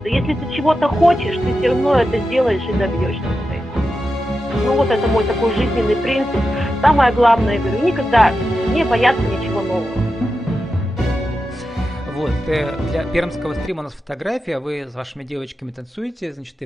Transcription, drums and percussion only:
0.12 taiko loud
0.91 taiko medium
1.17 taiko low medium
1.43 taiko medium
1.95 taiko loud
2.73 taiko medium
2.99 taiko low medium
3.25 taiko medium
3.77 taiko medium
4.54 taiko medium
4.80 taiko low medium
5.06 taiko medium
5.57 taiko loud
6.35 taiko medium
6.60 taiko low medium
6.86 taiko medium
7.38 taiko loud
8.15 taiko medium
8.41 taiko low medium
8.67 taiko medium
9.19 taiko medium
9.96 taiko medium
10.21 taiko high medium
10.47 taiko mid medium
10.73 taiko low loud
10.99 taiko medium
11.77 taiko medium
12.28 taiko medium
12.54 taiko mid medium
12.79 taiko medium
13.56 taiko medium

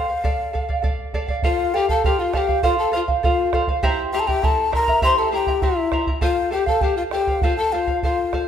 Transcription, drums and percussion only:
0.24 bombo low medium
0.55 bombo low medium
0.69 bombo low medium
0.84 bombo low medium
1.14 bombo low medium
1.28 bombo low medium
1.43 bombo low medium
1.89 bombo low medium
2.04 bombo low medium
2.34 bombo rim soft
2.34 bombo low medium
2.49 bombo low medium
2.63 bombo low medium
3.08 bombo low medium
3.24 bombo low medium
3.53 bombo rim medium
3.53 bombo low medium
3.67 bombo low medium
3.83 bombo low medium
4.28 bombo low medium
4.43 bombo low medium
4.73 bombo rim soft
4.73 bombo low medium
4.88 bombo low medium
5.02 bombo low medium
5.46 bombo low medium
5.62 bombo low medium
5.92 bombo rim soft
5.92 bombo low soft
6.07 bombo low medium
6.21 bombo low medium
6.67 bombo low medium
6.81 bombo low medium
7.11 bombo rim medium
7.27 bombo low medium
7.41 bombo low medium
7.87 bombo low medium
8.03 bombo low medium
8.33 bombo rim soft
8.33 bombo low soft

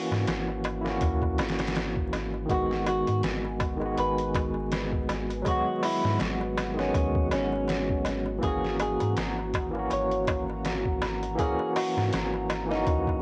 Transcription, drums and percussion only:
0.12 snare medium
0.12 darbuka tek soft
0.27 snare loud
0.27 closed hi-hat medium
0.27 darbuka tek soft
0.48 darbuka tek soft
0.64 closed hi-hat medium
0.64 darbuka tek medium
0.85 snare medium
0.85 darbuka tek soft
1.01 kick loud
1.01 closed hi-hat medium
1.01 darbuka tek soft
1.22 kick medium
1.22 darbuka tek soft
1.38 snare medium
1.38 closed hi-hat medium
1.38 darbuka tek medium
1.49 snare medium
1.49 closed hi-hat medium
1.59 snare medium
1.59 closed hi-hat medium
1.59 darbuka tek soft
1.67 snare medium
1.67 closed hi-hat medium
1.76 snare loud
1.76 closed hi-hat medium
1.76 darbuka tek soft
1.96 kick medium
2.13 snare soft
2.13 closed hi-hat medium
2.13 darbuka tek medium
2.34 darbuka tek soft
2.49 kick loud
2.49 closed hi-hat medium
2.49 darbuka tek soft
2.71 snare soft
2.87 closed hi-hat medium
2.87 darbuka tek medium
3.07 closed hi-hat soft
3.07 darbuka tek soft
3.23 snare loud
3.23 closed hi-hat medium
3.23 darbuka tek soft
3.45 darbuka tek soft
3.60 kick medium
3.60 closed hi-hat medium
3.60 darbuka tek medium
3.81 darbuka tek soft
3.98 closed hi-hat medium
3.98 darbuka tek medium
4.18 closed hi-hat soft
4.34 kick medium
4.34 closed hi-hat medium
4.34 darbuka tek medium
4.54 darbuka tek soft
4.72 snare loud
4.72 closed hi-hat medium
4.72 darbuka tek soft
4.92 kick medium
5.09 snare soft
5.09 closed hi-hat medium
5.09 darbuka tek medium
5.30 closed hi-hat soft
5.30 darbuka tek soft
5.45 kick medium
5.45 closed hi-hat medium
5.45 darbuka tek soft
5.83 open hi-hat medium
5.83 darbuka tek medium
6.04 snare medium
6.04 darbuka tek soft
6.19 snare loud
6.19 closed hi-hat medium
6.19 darbuka tek soft
6.41 darbuka tek soft
6.58 snare soft
6.58 closed hi-hat medium
6.58 darbuka tek medium
6.79 snare soft
6.79 darbuka tek soft
6.94 kick loud
6.94 closed hi-hat medium
6.94 darbuka tek medium
7.15 kick medium
7.31 snare medium
7.31 closed hi-hat medium
7.31 darbuka tek medium
7.53 darbuka tek soft
7.68 snare loud
7.68 closed hi-hat medium
7.68 darbuka tek soft
7.89 kick medium
8.05 snare soft
8.05 closed hi-hat medium
8.05 darbuka tek medium
8.26 darbuka tek soft
8.43 kick loud
8.43 closed hi-hat medium
8.43 darbuka tek soft
8.64 snare soft
8.79 closed hi-hat medium
8.79 darbuka tek medium
9.00 closed hi-hat soft
9.00 darbuka tek soft
9.17 snare loud
9.17 closed hi-hat medium
9.17 darbuka tek soft
9.38 darbuka tek soft
9.54 kick medium
9.54 closed hi-hat medium
9.54 darbuka tek loud
9.75 darbuka tek soft
9.90 closed hi-hat medium
9.90 darbuka tek medium
10.12 closed hi-hat soft
10.27 kick medium
10.27 closed hi-hat medium
10.27 darbuka tek loud
10.50 darbuka tek soft
10.65 snare loud
10.65 closed hi-hat medium
10.65 darbuka tek soft
10.85 kick medium
11.02 snare soft
11.02 closed hi-hat medium
11.02 darbuka tek medium
11.23 closed hi-hat soft
11.23 darbuka tek soft
11.39 kick medium
11.39 closed hi-hat medium
11.39 darbuka tek soft
11.59 darbuka tek soft
11.76 open hi-hat medium
11.76 darbuka tek medium
11.98 snare medium
11.98 darbuka tek soft
12.13 snare loud
12.13 closed hi-hat medium
12.13 darbuka tek medium
12.34 darbuka tek soft
12.50 snare soft
12.50 closed hi-hat medium
12.50 darbuka tek loud
12.71 snare soft
12.71 darbuka tek soft
12.86 kick loud
12.86 closed hi-hat medium
12.86 darbuka tek soft
13.07 kick medium
13.07 darbuka tek soft

